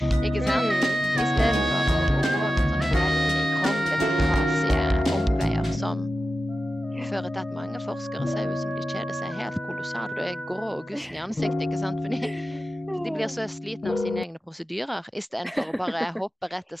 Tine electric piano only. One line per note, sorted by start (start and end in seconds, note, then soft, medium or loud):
0.00 0.95 C#3 medium
0.00 0.95 B3 medium
0.00 0.96 E4 medium
0.00 0.97 D#5 medium
1.15 1.33 C#3 medium
1.15 1.34 B3 medium
1.15 1.35 E4 medium
1.19 1.35 F#5 medium
1.36 1.79 C#3 medium
1.36 1.80 B3 medium
1.36 1.81 E4 medium
1.36 1.81 D#5 medium
1.85 2.78 C#3 medium
1.85 2.79 B3 medium
1.85 2.80 E4 medium
1.90 2.80 D#5 medium
2.91 3.84 D#3 medium
2.91 3.85 C#4 medium
2.91 3.86 F#4 medium
2.96 3.86 F5 loud
3.98 4.16 D#3 medium
3.98 4.17 C#4 medium
3.98 4.18 F#4 medium
4.02 4.18 F5 medium
4.18 4.61 D#3 medium
4.18 4.62 C#4 medium
4.18 4.63 F#4 medium
4.22 4.63 F5 medium
4.68 5.61 D#3 medium
4.68 5.61 C#4 medium
4.68 5.62 F#4 medium
4.72 4.79 E5 medium
4.79 5.66 F5 loud
5.72 8.17 A#2 medium
5.72 8.18 G#3 medium
5.77 8.19 C#4 medium
5.77 8.21 C#5 medium
8.19 10.99 C#3 soft
8.19 11.00 B3 soft
8.24 11.02 E4 soft
8.24 8.33 D5 soft
8.33 11.06 D#5 medium
11.37 13.82 D#3 medium
11.37 13.83 C#4 medium
11.42 13.84 F#4 medium
11.42 13.86 F5 medium
13.83 14.23 G#3 medium
13.83 14.23 F#4 medium
13.89 14.23 A#4 medium
13.89 14.23 B4 medium